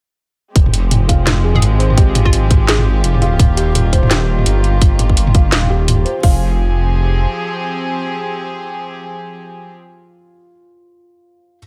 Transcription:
0.55 1.61 F1 medium
0.55 3.37 F3 medium
0.55 3.36 G#3 medium
0.55 3.37 C4 medium
0.55 6.24 F4 medium
0.55 6.19 G4 medium
0.55 kick loud
0.55 closed hi-hat medium
0.66 mid tom medium
0.74 closed hi-hat medium
0.91 closed hi-hat medium
0.91 mid tom medium
1.08 1.43 F4 medium
1.08 kick medium
1.08 closed hi-hat medium
1.27 snare loud
1.27 closed hi-hat medium
1.27 mid tom medium
1.44 1.55 G#4 medium
1.55 1.76 G#4 medium
1.55 mid tom medium
1.62 2.67 G#1 loud
1.62 closed hi-hat medium
1.79 1.91 C5 medium
1.79 closed hi-hat soft
1.90 mid tom medium
1.97 2.67 G4 medium
1.97 kick loud
1.97 closed hi-hat medium
2.15 closed hi-hat medium
2.15 mid tom medium
2.25 2.46 F4 loud
2.25 kick medium
2.33 closed hi-hat medium
2.51 kick loud
2.51 closed hi-hat medium
2.51 mid tom medium
2.68 3.03 G#1 loud
2.68 2.97 G#4 loud
2.68 snare loud
2.68 closed hi-hat medium
2.79 mid tom medium
3.04 3.38 F1 loud
3.04 closed hi-hat medium
3.14 mid tom medium
3.21 3.39 F4 medium
3.21 closed hi-hat soft
3.39 4.45 D#1 loud
3.39 6.20 D#3 medium
3.39 6.20 A#3 medium
3.39 6.20 F4 medium
3.39 kick loud
3.39 closed hi-hat medium
3.39 mid tom medium
3.57 3.68 G4 medium
3.57 closed hi-hat medium
3.75 closed hi-hat medium
3.75 mid tom medium
3.93 4.04 C5 medium
3.93 kick medium
3.93 closed hi-hat medium
4.03 mid tom medium
4.10 4.80 G4 medium
4.10 snare loud
4.10 closed hi-hat medium
4.39 mid tom medium
4.46 5.52 G1 loud
4.46 closed hi-hat medium
4.64 closed hi-hat soft
4.82 kick loud
4.82 closed hi-hat medium
4.99 closed hi-hat medium
4.99 mid tom medium
5.10 kick medium
5.17 closed hi-hat medium
5.27 mid tom medium
5.35 5.69 F4 medium
5.35 kick loud
5.35 closed hi-hat medium
5.52 6.05 D#1 loud
5.52 snare loud
5.52 closed hi-hat medium
5.63 mid tom medium
5.70 5.81 G4 medium
5.88 closed hi-hat medium
5.88 mid tom medium
6.05 6.17 C5 medium
6.05 closed hi-hat soft
6.23 7.26 F1 medium
6.23 9.73 F3 medium
6.23 9.73 C4 medium
6.23 6.40 F4 medium
6.23 9.73 G4 medium
6.23 9.73 G#4 medium
6.23 kick loud
6.23 open hi-hat medium

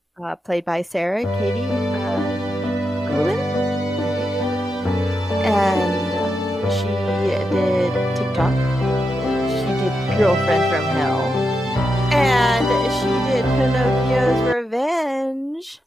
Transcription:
1.23 3.04 G2 soft
1.23 4.81 G2 soft
1.23 1.67 B4 soft
1.23 2.13 D5 soft
1.23 2.60 D5 soft
1.69 2.12 B3 soft
1.69 2.16 A4 soft
1.69 2.17 A4 soft
1.69 2.13 D5 soft
2.16 2.59 D4 soft
2.16 2.64 G4 soft
2.16 3.09 B4 soft
2.16 2.64 B4 soft
2.16 2.59 D5 soft
2.63 3.05 B3 soft
2.63 3.98 B4 soft
2.63 3.05 D5 soft
2.63 3.09 E5 soft
3.09 3.79 D3 soft
3.09 3.53 D5 soft
3.09 4.41 F#5 soft
3.54 3.93 B3 soft
3.54 4.85 B4 soft
3.54 3.93 D5 soft
3.98 4.37 D4 soft
3.98 4.41 A4 soft
3.98 4.84 D5 soft
3.98 4.37 D5 soft
4.40 4.81 B3 soft
4.40 4.85 G4 soft
4.40 4.81 D5 soft
4.40 4.85 G5 soft
4.85 6.60 F#2 soft
4.85 5.30 A4 soft
4.85 5.29 B4 soft
4.85 6.60 D5 soft
4.85 6.64 A5 medium
5.30 5.71 A3 soft
5.30 6.64 A4 soft
5.30 5.71 D5 soft
5.30 5.74 D5 soft
5.75 6.16 D4 soft
5.75 6.20 B4 soft
5.75 6.16 D5 soft
6.19 6.60 A3 soft
6.19 6.63 A4 soft
6.19 6.60 D5 soft
6.63 8.33 G2 soft
6.63 7.49 G2 soft
6.63 7.52 G4 soft
6.63 7.07 B4 soft
6.63 7.08 B4 soft
6.63 7.92 D5 soft
7.08 7.48 G3 soft
7.08 7.52 G4 soft
7.08 7.48 B4 soft
7.08 7.51 C5 soft
7.51 8.38 B2 soft
7.51 7.90 D4 soft
7.51 8.38 F#4 soft
7.51 7.95 B4 soft
7.51 7.91 B4 soft
7.51 8.37 D5 soft
7.94 8.34 G3 soft
7.94 8.34 B4 soft
7.94 8.37 D5 soft
8.37 10.04 C2 soft
8.37 11.75 C3 soft
8.37 10.05 E4 soft
8.37 8.80 C5 soft
8.37 9.63 E5 medium
8.80 9.20 G3 soft
8.80 9.20 G4 soft
8.80 9.23 B4 soft
8.80 9.24 B4 soft
9.23 9.63 C4 soft
9.23 9.63 G4 soft
9.23 9.66 A4 soft
9.23 9.67 C5 soft
9.65 10.05 G3 soft
9.65 10.08 G4 soft
9.65 10.05 G4 soft
9.65 10.08 D5 soft
9.65 10.07 F#5 soft
10.07 10.75 G2 soft
10.07 10.49 E4 soft
10.07 10.92 E5 soft
10.07 11.33 G5 medium
10.49 10.88 G3 soft
10.49 10.91 G4 soft
10.49 10.88 G4 soft
10.91 11.29 C4 soft
10.91 11.30 G4 soft
10.91 11.76 A4 soft
10.91 11.34 C5 soft
11.33 11.72 G3 soft
11.33 11.72 G4 soft
11.33 11.75 A4 soft
11.33 11.75 C5 soft
11.33 11.75 A5 medium
11.75 13.39 B1 soft
11.75 13.40 B2 soft
11.75 12.57 G4 soft
11.75 12.18 G4 soft
11.75 12.59 D5 soft
11.75 13.43 B5 medium
12.18 12.55 G3 soft
12.18 12.59 F#4 soft
12.18 12.55 G4 soft
12.59 12.98 D4 soft
12.59 13.41 G4 soft
12.59 13.02 G4 soft
12.59 12.98 G4 soft
12.59 13.42 D5 soft
13.02 13.40 G3 soft
13.02 13.40 G4 soft
13.02 13.43 A4 soft
13.42 14.53 C2 soft
13.42 14.53 C3 soft
13.42 14.26 G4 soft
13.42 13.84 C5 soft
13.42 13.85 C5 soft
13.42 14.53 E5 medium
13.85 14.22 G3 soft
13.85 14.22 G4 soft
13.85 14.26 B4 soft
13.85 14.27 B4 soft
14.26 14.53 E4 soft
14.26 14.53 G4 soft
14.26 14.53 A4 medium
14.26 14.53 C5 soft

